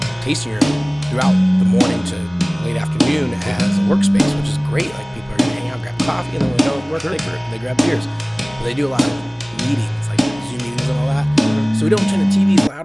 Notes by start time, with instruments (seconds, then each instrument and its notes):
0.02 tonewheel organ A#1, kick, ride
0.61 tonewheel organ D2, kick, snare, hi-hat pedal, ride
1.02 ride
1.21 tonewheel organ F#2, kick, ride
1.80 tonewheel organ F2, kick, snare, hi-hat pedal, ride
2.41 tonewheel organ D#2, kick, ride
3.00 tonewheel organ F2, kick, snare, hi-hat pedal, ride
3.41 ride
3.60 tonewheel organ G2, kick, ride
4.20 tonewheel organ D2, kick, snare, hi-hat pedal, ride
4.80 tonewheel organ C2, kick, ride
5.39 tonewheel organ A#1, kick, snare, hi-hat pedal, ride
5.99 tonewheel organ B1, kick, snare, ride
6.41 kick
6.59 tonewheel organ F#1, kick, snare, hi-hat pedal, ride
7.00 ride
7.19 tonewheel organ A#1, kick, ride
7.79 tonewheel organ A1, kick, snare, hi-hat pedal, ride
8.20 ride
8.39 tonewheel organ C2, kick, ride
8.99 tonewheel organ A#1, kick, snare, hi-hat pedal, ride
9.40 ride
9.59 tonewheel organ A1, kick, ride
10.19 tonewheel organ C2, kick, snare, hi-hat pedal, ride
10.59 ride
10.78 tonewheel organ D2, kick, ride
11.38 tonewheel organ A2, kick, snare, hi-hat pedal, ride
11.97 tonewheel organ G2, kick, ride
12.58 tonewheel organ A2, kick, snare, hi-hat pedal, ride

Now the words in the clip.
tasting room throughout the morning to late afternoon as a workspace, which is great. Like people are gonna hang out, grab coffee, and then when they're done with work, they they grab beers. But they do a lot of meetings, like Zoom meetings and all that. Okay. So we don't turn the TVs loud